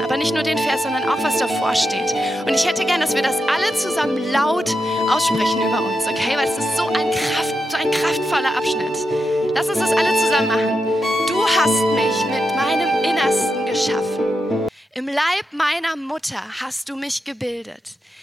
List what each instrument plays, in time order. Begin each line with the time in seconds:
Already playing: nylon-string guitar A3 C#4 E4 A4, violin B5
0.22 nylon-string guitar A2 A3 C#4 E4 A4
0.54 nylon-string guitar A3 C#4 E4 A4, violin A5
0.72 nylon-string guitar C#4 E4 A4
0.86 violin G5
1.04 nylon-string guitar C#4 E4 A4
1.17 nylon-string guitar A3 C#4 E4 A4, violin A5
1.34 nylon-string guitar C#4 E4 A4
1.49 nylon-string guitar A2 A3 C#4 E4 A4, violin F#5
1.81 nylon-string guitar G3 B3 D4 A4, violin G5
1.99 nylon-string guitar B3 D4 A4
2.13 nylon-string guitar G3 B3 D4 A4, violin F#5
2.44 nylon-string guitar G3 B3 D4 A4, violin E5
2.76 nylon-string guitar G3 B3 D4 A4, violin F#5
3.08 nylon-string guitar G3 B3 D4 A4, violin G5
3.25 nylon-string guitar B3 D4 A4
3.41 violin D5
3.57 nylon-string guitar B3 D4 A4
3.71 nylon-string guitar G3 B3 D4 A4
3.89 nylon-string guitar B3 D4 A4
4.02 nylon-string guitar G3 B3 D4 A4
4.33 nylon-string guitar A3 C#4 E4 A4
4.65 nylon-string guitar A2 A3 C#4 E4 A4, violin B5
4.97 nylon-string guitar A3 C#4 E4 A4
5.29 nylon-string guitar A2 A3 C#4 E4 A4
5.61 nylon-string guitar A3 C#4 E4 A4, violin A5
5.78 nylon-string guitar C#4 E4 A4
6.11 nylon-string guitar C#4 E4 A4
6.25 nylon-string guitar A3 C#4 E4 A4, violin G5
6.42 nylon-string guitar C#4 E4 A4
6.57 nylon-string guitar A2 A3 C#4 E4 A4, violin A5
6.89 nylon-string guitar A3 C#4 E4 A4, violin F#5
7.06 nylon-string guitar C#4 E4 A4
7.21 nylon-string guitar D3 D4 A4, violin G5
7.52 nylon-string guitar D3 D4 A4
7.84 nylon-string guitar D3 D4 F#4 A4, violin A5
8.15 nylon-string guitar D3 D4 F#4 A4
8.32 nylon-string guitar D4 F#4 A4
8.65 nylon-string guitar D4 F#4 A4
8.79 nylon-string guitar D3 D4 F#4 A4
8.96 nylon-string guitar D4 F#4 A4
9.10 nylon-string guitar D3 D4 F#4 A4
9.42 nylon-string guitar D3 D4 F#4 A4
9.74 nylon-string guitar A2 A3 C#4 E4 A4, violin A5
10.05 nylon-string guitar A3 C#4 E4 A4
10.38 nylon-string guitar A2 A3 C#4 E4 A4
10.69 nylon-string guitar A3 C#4 E4 A4
10.88 nylon-string guitar C#4 E4 A4
11.03 violin C#6
11.18 nylon-string guitar C#4 E4 A4
11.32 nylon-string guitar A3 C#4 E4 A4, violin B5
11.64 nylon-string guitar A2 A3 C#4 E4 A4
11.96 nylon-string guitar G3 B3 D4 A4, violin A5
12.30 violin G5
12.60 nylon-string guitar G3 B3 D4 A4
12.92 nylon-string guitar G3 B3 D4 A4
13.23 nylon-string guitar G3 B3 D4 A4
13.41 nylon-string guitar B3 D4 A4
13.71 nylon-string guitar B3 D4 A4
13.86 nylon-string guitar G3 B3 D4 A4
14.18 nylon-string guitar G3 B3 D4 A4
14.50 nylon-string guitar A2 A3 C#4 E4 A4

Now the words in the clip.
Aber nicht nur den Vers, sondern auch, was davor steht. Und ich hätte gern, dass wir das alle zusammen laut aussprechen über uns, okay? Weil es ist so ein, Kraft, so ein kraftvoller Abschnitt. Lass uns das alle zusammen machen. Du hast mich mit meinem Innersten geschaffen im Leib meiner Mutter hast du mich gebildet.